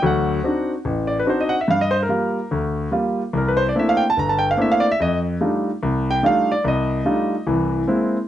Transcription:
0.02 0.38 D2 medium
0.02 0.38 F#3 medium
0.02 0.69 F#5 medium
0.44 0.73 C4 medium
0.44 0.73 D4 soft
0.44 0.73 D#4 soft
0.44 0.73 F#4 medium
0.85 1.21 A1 medium
1.07 1.17 D5 medium
1.19 1.26 B4 medium
1.26 1.55 C4 medium
1.26 1.55 D4 soft
1.26 1.56 D#4 medium
1.26 1.56 F#4 medium
1.26 1.41 C5 medium
1.40 1.54 D#5 medium
1.49 1.58 F#5 medium
1.61 1.68 E5 medium
1.68 2.04 G2 medium
1.68 1.83 F5 medium
1.81 1.95 D#5 medium
1.91 2.00 C5 loud
2.03 2.61 A#4 medium
2.09 2.38 G3 medium
2.09 2.38 A#3 soft
2.09 2.38 F4 medium
2.51 2.87 D2 medium
2.92 3.21 G3 medium
2.92 3.21 A#3 soft
2.92 3.21 F4 medium
3.33 3.69 C2 medium
3.33 3.49 A#4 medium
3.48 3.61 B4 medium
3.57 3.65 C5 medium
3.69 3.75 D5 medium
3.75 4.04 A3 medium
3.75 4.04 A#3 medium
3.75 4.04 C4 medium
3.75 4.04 D4 medium
3.75 4.04 E4 medium
3.79 3.90 E5 medium
3.89 4.02 F5 medium
3.97 4.06 G5 medium
4.10 4.16 A5 medium
4.17 4.52 G1 medium
4.17 4.31 A#5 medium
4.29 4.43 A5 medium
4.39 4.48 G5 loud
4.51 4.57 F5 medium
4.57 4.86 A3 medium
4.57 4.86 A#3 medium
4.57 4.86 C4 medium
4.57 4.86 D4 medium
4.57 4.87 E4 medium
4.61 4.73 E5 medium
4.72 4.85 F5 medium
4.80 4.89 D5 medium
4.91 4.98 E5 medium
5.00 5.35 F2 medium
5.00 5.17 D#5 medium
5.41 5.69 G3 medium
5.41 5.69 A3 medium
5.41 5.69 D4 medium
5.41 5.69 D#4 medium
5.41 5.69 F4 medium
5.83 6.18 C2 medium
6.11 6.23 G5 medium
6.23 6.51 G3 medium
6.23 6.51 A3 medium
6.23 6.51 D4 soft
6.23 6.52 D#4 medium
6.23 6.52 F4 medium
6.23 6.51 F5 medium
6.52 6.64 D5 medium
6.64 7.00 C2 medium
6.64 7.44 D#5 medium
7.05 7.34 G3 medium
7.05 7.34 A3 medium
7.05 7.34 D4 medium
7.05 7.34 D#4 medium
7.05 7.34 F4 medium
7.47 7.82 C2 medium
7.47 7.82 E3 medium
7.87 8.16 G#3 medium
7.87 8.16 A#3 medium
7.87 8.16 C4 medium
7.87 8.16 E4 medium

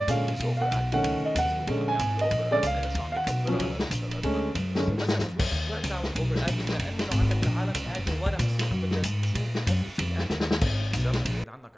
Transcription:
0.07 0.39 A#2 medium
0.07 0.26 D3 soft
0.07 0.26 G#3 soft
0.07 0.26 C#4 soft
0.07 0.56 F5 medium
0.07 kick soft
0.07 hi-hat pedal medium
0.07 ride medium
0.28 ride soft
0.40 0.71 B2 medium
0.40 kick soft
0.40 ride medium
0.57 0.59 F5 medium
0.62 0.90 F#5 medium
0.71 1.02 B1 medium
0.71 kick soft
0.71 hi-hat pedal soft
0.71 ride medium
0.92 1.34 D#3 soft
0.92 1.34 A3 soft
0.92 1.34 C#4 medium
0.92 1.22 F#5 medium
0.92 ride soft
1.03 1.22 C#2 medium
1.03 kick soft
1.03 ride medium
1.22 1.36 D#5 medium
1.22 muted upright bass stroke soft
1.35 1.66 D#2 loud
1.35 1.67 F#5 medium
1.35 kick soft
1.35 hi-hat pedal medium
1.35 ride medium
1.67 1.98 A#1 medium
1.67 1.91 D3 soft
1.67 1.91 G#3 soft
1.67 1.92 C#4 medium
1.67 kick soft
1.67 ride medium
1.88 2.17 G#5 medium
1.99 2.30 G#1 medium
1.99 kick soft
1.99 hi-hat pedal medium
1.99 ride medium
2.19 2.50 D#5 medium
2.19 ride soft
2.31 2.62 A#1 medium
2.31 kick soft
2.31 ride medium
2.51 2.62 D3 soft
2.51 2.62 G#3 soft
2.51 2.63 C#4 soft
2.51 2.64 D5 medium
2.63 2.94 C#2 medium
2.63 3.11 F5 medium
2.63 kick soft
2.63 hi-hat pedal medium
2.63 ride medium
2.83 ride medium
2.95 3.26 D#2 medium
2.95 kick soft
2.95 ride medium
3.12 3.14 F5 medium
3.17 3.46 F#5 medium
3.27 3.58 B1 loud
3.27 kick soft
3.27 hi-hat pedal medium
3.27 ride medium
3.47 3.66 F3 medium
3.47 3.67 F#3 soft
3.47 3.67 C#4 medium
3.47 ride soft
3.59 3.90 C#2 loud
3.59 kick soft
3.59 ride medium
3.79 snare medium
3.90 4.22 A#1 medium
3.90 kick soft
3.90 hi-hat pedal medium
3.90 ride medium
4.11 ride medium
4.23 4.54 D2 medium
4.23 4.47 D3 medium
4.23 4.47 G#3 soft
4.23 4.47 C#4 medium
4.23 kick soft
4.23 ride medium
4.55 4.86 F#2 loud
4.55 kick soft
4.55 hi-hat pedal medium
4.55 ride medium
4.75 4.87 D3 soft
4.75 4.87 G#3 soft
4.75 4.87 C#4 medium
4.75 snare medium
4.87 5.18 G#2 loud
4.98 snare medium
5.08 snare loud
5.19 5.50 F2 medium
5.19 snare medium
5.19 hi-hat pedal medium
5.39 kick medium
5.39 crash medium
5.51 5.82 D#2 medium
5.51 kick soft
5.84 6.14 C#2 loud
5.84 kick soft
5.84 hi-hat pedal medium
5.84 ride medium
6.03 snare soft
6.15 6.46 B1 medium
6.15 kick soft
6.15 ride medium
6.35 snare medium
6.47 6.78 A#1 loud
6.47 kick soft
6.47 hi-hat pedal medium
6.47 ride medium
6.58 snare soft
6.67 snare medium
6.67 ride medium
6.79 7.10 F#1 medium
6.79 kick soft
6.79 ride medium
6.99 snare medium
6.99 ride medium
7.11 7.42 G#1 loud
7.11 kick soft
7.11 hi-hat pedal medium
7.11 ride medium
7.31 ride medium
7.42 7.73 A#1 loud
7.42 kick soft
7.42 ride medium
7.74 7.85 C#2 medium
7.74 kick soft
7.74 hi-hat pedal medium
7.74 ride medium
7.85 7.95 A#1 medium
7.95 8.06 F#1 medium
7.95 ride medium
8.06 8.37 D#2 medium
8.06 kick soft
8.06 snare soft
8.06 ride medium
8.26 kick medium
8.39 8.69 A#2 loud
8.39 kick soft
8.39 hi-hat pedal medium
8.39 ride medium
8.59 snare soft
8.59 ride medium
8.71 9.01 F#2 loud
8.71 kick soft
8.91 snare medium
9.02 9.33 G#2 loud
9.02 kick soft
9.02 hi-hat pedal medium
9.02 ride medium
9.23 ride medium
9.35 9.65 A#2 medium
9.35 kick soft
9.35 ride medium
9.55 snare medium
9.66 9.84 F#2 loud
9.66 kick soft
9.66 hi-hat pedal medium
9.66 ride medium
9.87 muted upright bass stroke soft
9.98 10.29 F2 loud
9.98 kick soft
9.98 ride medium
10.18 snare soft
10.30 10.60 D#2 loud
10.30 snare medium
10.30 hi-hat pedal medium
10.40 snare medium
10.51 snare loud
10.61 10.92 G#1 medium
10.61 kick medium
10.61 crash medium
10.93 11.24 B1 loud
10.93 kick soft
10.93 hi-hat pedal medium
10.93 ride medium
11.13 snare medium
11.13 ride medium
11.25 11.44 A#1 loud
11.25 kick soft
11.25 ride medium

